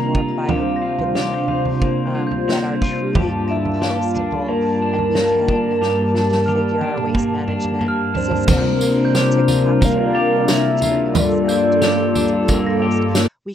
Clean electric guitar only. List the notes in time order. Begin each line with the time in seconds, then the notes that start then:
Already playing: C3 A#3 F4 G4
0.15 F4
0.49 C3 G4
0.82 F4
1.15 G4
1.48 F4
1.82 A#3
2.15 F4
2.48 A#3
2.81 F4
3.15 G2 G4
3.48 D4
3.81 G4
4.15 D4
4.48 A#3
4.82 D4
5.15 A#3
5.48 D4
5.81 G2 G4
6.15 D4
6.48 G4
6.82 D4
7.15 A#3
7.48 D4
7.81 A#3
8.14 D4
8.48 C3
8.82 A#3
9.15 G4
9.48 F4
9.81 A#3
10.15 G4
10.48 A#3
10.81 F4
11.15 G2
11.49 A#3
11.81 G4
12.15 D4
12.49 A#3
12.82 G4
13.16 A#3